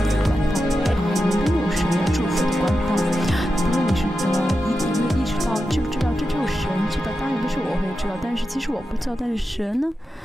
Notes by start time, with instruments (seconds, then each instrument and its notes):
Already playing: analog synth bass G#1, grand piano D#3 G#3 A#3 C#4, string section D#3 G#3 A#3 C#4 G#4
0.10 shaker
0.25 grand piano D#3, kick, shaker
0.55 grand piano C#4, shaker
0.70 shaker
0.85 string section F3 C4 D#4, grand piano G#3, kick, shaker
1.16 grand piano F3, shaker
1.31 shaker
1.46 grand piano D#3, kick, shaker
1.77 grand piano F3, shaker
1.92 shaker
2.07 grand piano D#3, kick, shaker
2.37 grand piano C4, shaker
2.52 shaker
2.68 grand piano G#3, kick, shaker
2.98 grand piano F3, shaker
3.13 shaker
3.28 grand piano D#3, string section F4, kick, shaker
3.58 grand piano F3, shaker
3.73 shaker
3.88 grand piano D#3, kick, shaker
4.19 grand piano C4, shaker
4.34 shaker
4.49 grand piano G#3, kick, shaker
4.80 grand piano D#3, shaker
4.94 shaker
5.10 grand piano G#3, kick, shaker
5.40 grand piano F4, shaker
5.56 shaker
5.71 grand piano D#3, string section F3 G#3 C4 D#4 G#4, kick
6.01 grand piano D#3, kick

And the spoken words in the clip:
管道啊！你们都有神要祝福的管道，不论你是呃意有没有意识到，知不知道，这就是神知道。当然有的时候我会知道，但是其实我不知道。但是神呢，